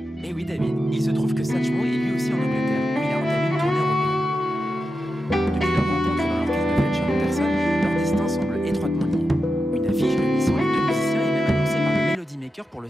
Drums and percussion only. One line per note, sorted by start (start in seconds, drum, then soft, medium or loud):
5.48 muted conga soft
5.77 high conga medium
5.77 low conga medium
6.07 muted conga soft
6.78 high conga medium
6.78 low conga medium
7.24 muted conga soft
7.54 muted conga soft
7.82 muted conga medium
8.13 high conga medium
8.42 muted conga soft
8.72 high conga medium
9.01 muted conga soft
9.13 muted conga soft
9.30 low conga medium
9.89 high conga medium
10.18 muted conga medium
10.47 high conga medium
10.47 low conga medium
10.78 muted conga soft
11.48 high conga medium
11.48 low conga medium
11.95 muted conga soft